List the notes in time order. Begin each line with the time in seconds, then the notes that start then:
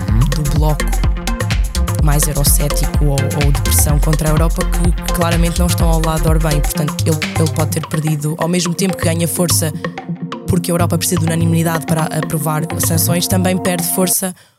0.08 F1 F3, kick
0.21 percussion blips, shaker
0.32 F3, cross-stick, closed hi-hat
0.45 D#1 F3, shaker
0.56 kick
0.69 F3, shaker
0.80 F1 F3 A#3 F4 C5, cross-stick, closed hi-hat
0.93 percussion blips, shaker
1.04 F3, kick, percussion blips
1.17 F3
1.27 A#3 F4 C5, closed hi-hat, percussion blips
1.40 F3, cross-stick, mid tom, shaker
1.51 C2 F3, kick, clap, percussion blips
1.64 F1, shaker
1.75 C2 F3, closed hi-hat
1.88 F3, mid tom, percussion blips, shaker
1.99 F1, kick
2.12 F3, shaker
2.23 F3, cross-stick, closed hi-hat
2.36 D#1, shaker
2.46 F3, kick
2.59 F3, shaker
2.70 F1 A#3 F4 C5, closed hi-hat, percussion blips
2.83 F3, percussion blips, shaker
2.94 F1 F3, kick
3.18 F3 A#3 F4 C5, closed hi-hat, mid tom
3.31 F3, shaker
3.42 kick, clap
3.55 F1 F3, mid tom, percussion blips, shaker
3.65 F2 F3 A#3 F4 C5, closed hi-hat
3.79 C2, mid tom, percussion blips, shaker
3.89 F1 F3, kick
4.02 F3, shaker
4.13 cross-stick, closed hi-hat
4.26 D#1 F3, shaker
4.37 F3, kick, percussion blips
4.50 shaker
4.61 F1 F3 A#3 F4 C5, cross-stick, closed hi-hat
4.74 F3, percussion blips, shaker
4.84 kick, percussion blips
4.98 F3
5.08 F3 A#3 F4 C5, closed hi-hat, percussion blips
5.21 cross-stick, mid tom, percussion blips, shaker
5.32 C2 F3, kick, clap, percussion blips
5.45 F1 F3, shaker
5.56 C2, closed hi-hat
5.69 F3, mid tom, shaker
5.80 F1 F3, kick
5.93 shaker
6.04 F3, cross-stick, closed hi-hat, percussion blips
6.17 D#1 F3, shaker
6.27 kick
6.40 F3, shaker
6.51 F1 F3 A#3 F4 C5, closed hi-hat
6.64 percussion blips, shaker
6.75 F3
6.88 F3, percussion blips, shaker
6.99 closed hi-hat, mid tom
7.12 D#3, shaker
7.23 G3, clap
7.36 A#3 F4 C5, mid tom, percussion blips, shaker
7.46 C3, closed hi-hat
7.60 F3, mid tom, percussion blips, shaker
7.70 F1 F3 C4
7.74 A#4
7.83 percussion blips
7.94 F3, cross-stick
8.07 D#1 F3 F5, percussion blips
8.31 F3
8.42 F1 F3 A#3 F4 C5, cross-stick
8.50 A#5
8.65 F3, percussion blips
8.79 F3
8.89 A#3 F4 C5, percussion blips
9.02 F3, cross-stick, mid tom
9.13 C2 F3
9.26 F1
9.37 C2 F3
9.50 F3, mid tom, percussion blips
9.61 F1
9.74 F3
9.84 F3, cross-stick
9.98 D#1, percussion blips
10.08 F3
10.21 F3
10.32 F1 A#3 F4 C5, percussion blips
10.45 F3
10.56 F3
10.80 F3 A#3 F4 C5, mid tom
10.93 F3
11.17 F1 F3, mid tom, percussion blips
11.27 F2 F3 A#3 F4 C5, percussion blips
11.41 C2, mid tom
11.51 F1 F3
11.64 F3
11.75 cross-stick
11.88 D#1 F3, percussion blips
11.99 F3, percussion blips
12.23 F1 F3 A#3 F4 C5, cross-stick
12.36 F3
12.60 F3
12.70 F3 A#3 F4 C5, percussion blips
12.83 cross-stick, mid tom, percussion blips
12.94 C2 F3
13.07 F3
13.18 C2
13.31 F3, mid tom
13.42 F1 F3
13.65 F3, cross-stick, percussion blips
13.79 D#1 F3, percussion blips
14.02 F3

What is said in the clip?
do bloco mais eurocético ou, ou de pressão contra a Europa que, que claramente não estão ao lado do Orbán e, portanto, ele, ele pode ter perdido, ao mesmo tempo que ganha força porque a Europa precisa de unanimidade para aprovar sanções, também perde força